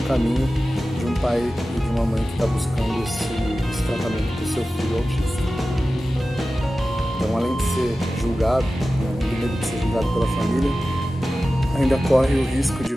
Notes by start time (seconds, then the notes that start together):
Already playing: C2 C3 G3 C4 D#4
0.15 C2 C3 G3, kick, open hi-hat
0.36 C2 C3 G3, kick, open hi-hat
0.55 C2 C3 G3 C4, kick, open hi-hat
0.75 G2 C3 G3, snare, open hi-hat
0.95 E2 C3 G3, open hi-hat
1.15 F1 F2 C3 F3, kick, crash
1.36 F1 F2 C3, open hi-hat
1.56 F1 F2 C3 F3, snare, open hi-hat
1.75 C2 F2 C3, kick, open hi-hat
1.97 F1 F2 C3, kick, open hi-hat
2.16 F1 F2 C3 F3, kick, open hi-hat
2.36 C2 F2 C3, snare, open hi-hat
2.57 F1 F2 C3, open hi-hat
2.76 A#1 A#2 F3 A#3, kick, open hi-hat
2.81 A#5
2.93 A#2 F3 G#5
2.98 F1, open hi-hat
3.06 F5
3.17 A#1 A#2 F3 A#3 F5, open hi-hat
3.21 snare
3.34 A#1 A#2 F3 F5
3.38 kick, open hi-hat
3.48 F5
3.58 A#1 A#2 F3, kick, open hi-hat
3.62 C5
3.74 A#1 A#2 F3 A#4
3.78 A#3, kick, open hi-hat
3.87 C5
3.98 G1 A#2 F3, snare, open hi-hat
4.03 C5
4.14 F2 C3 F3 A#4
4.19 F1, kick, open hi-hat
4.29 F4
4.38 F1 F2 C3 F3 D#4, open hi-hat
4.55 F1 F2 C3 F4
4.59 open hi-hat
4.68 F4
4.78 F1 F2 C3 F3, snare, open hi-hat
4.98 C2 F2 C3, kick, open hi-hat
5.17 F1 F2 C3, kick, open hi-hat
5.37 F1 F2 C3 F3, kick, open hi-hat
5.58 C2 F2 C3, snare, open hi-hat
5.78 C2 C3 G3 C4, kick, open hi-hat
5.96 C2 C3 G3 C4, open hi-hat
6.16 G1 C3 G3, open hi-hat
6.20 C5
6.37 C2 C3 G3 C4, snare, open hi-hat
6.41 D#5
6.57 C2 C3 G3, kick, open hi-hat
6.61 A#5
6.78 A#1 A#2 F3 A#3 C6, kick, open hi-hat
6.98 A#1 A#2 F3 A#3, kick, open hi-hat
7.18 F2 A#2 F3, snare, open hi-hat
7.39 E1 A#2 F3 C6, open hi-hat
7.58 F1 F2 C3 F3 C6, kick, crash
7.79 F1 F2 C3, open hi-hat
8.00 F1 F2 C3 F3, snare, open hi-hat
8.20 C2 F2 C3, kick, open hi-hat
8.40 F1 F2 C3, kick, open hi-hat
8.60 F1 F2 C3 F3, kick, open hi-hat
8.80 C2 F2 C3, snare, open hi-hat
8.99 F1 F2 C3, open hi-hat
9.20 A#1 A#2 F3 A#3, kick, open hi-hat
9.40 F1 A#2 F3 C5, open hi-hat
9.61 A#1 A#2 F3 A#3 F5, snare, open hi-hat
9.82 A#1 A#2 F3 A#5, kick, open hi-hat
10.02 A#1 A#2 F3 C6, kick, open hi-hat
10.21 A#1 A#2 F3 A#3, kick, open hi-hat
10.40 F2 A#2 F3, snare, open hi-hat
10.62 F1 F2 C3 F3 C6, kick, open hi-hat
10.81 F1 F2 C3 F3 C6, open hi-hat
11.01 F1 F2 C3, open hi-hat
11.22 F1 F2 C3 F3 G#5, snare, open hi-hat
11.42 C2 F2 C3 A#5, kick, open hi-hat
11.62 F1 F2 C3, kick, open hi-hat
11.82 F1 F2 C3 F3 G#5, kick, open hi-hat
12.03 C2 F2 C3 G5, snare, open hi-hat
12.23 C2 C3 G3 C4, kick, open hi-hat
12.43 C2 C3 G3 C4, open hi-hat
12.64 G1 C3 G3, open hi-hat
12.83 C3 G3, open hi-hat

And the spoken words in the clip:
caminho de um pai e de uma mãe que está buscando esse, esse tratamento para o seu filho autista. Então, além de ser julgado, né, além do medo de ser julgado pela família, ainda corre o risco de,